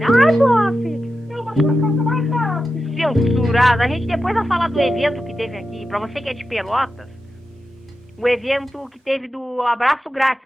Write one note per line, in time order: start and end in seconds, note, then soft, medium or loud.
0.00 0.11 D#3 soft
0.00 0.11 D4 soft
0.00 0.10 A4 medium
0.00 0.08 A#4 medium
0.08 1.52 A#2 soft
0.08 2.62 A#4 medium
1.56 3.11 D#3 soft
1.56 3.12 D4 soft
1.56 3.12 G4 soft
3.15 6.62 A#1 soft
3.15 6.62 F2 soft
3.15 6.62 A#4 soft
4.76 7.84 F4 soft
4.76 7.85 D5 soft
4.76 7.86 F5 soft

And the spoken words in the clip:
Ai, bofe. Eu baixo as calças mais rápido. Censurado. A gente depois vai falar do evento que teve aqui. Pra você que é de Pelotas, o evento que teve do abraço grátis.